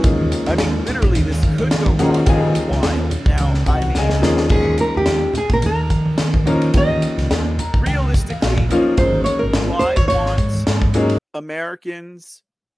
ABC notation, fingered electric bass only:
X:1
M:4/4
L:1/16
Q:"Swing 16ths" 1/4=107
K:Ebmix
V:1 name="Fingered electric bass" clef=bass
E,,2 z E,, E,, z2 B,,, E,,2 E,2 E,4 | E,2 z D,, E,,2 z D,, D,,2 C,,2 D,,2 E,,2 | E,,2 z E,, E,, z2 B,,, E,,2 E,2 E,4 | E,2 z D,, E,,2 z D,, D,,2 z2 B,,,2 z2 |
A,,,2 z A,,, A,,, z2 E,, A,,,2 A,,2 A,,4 |]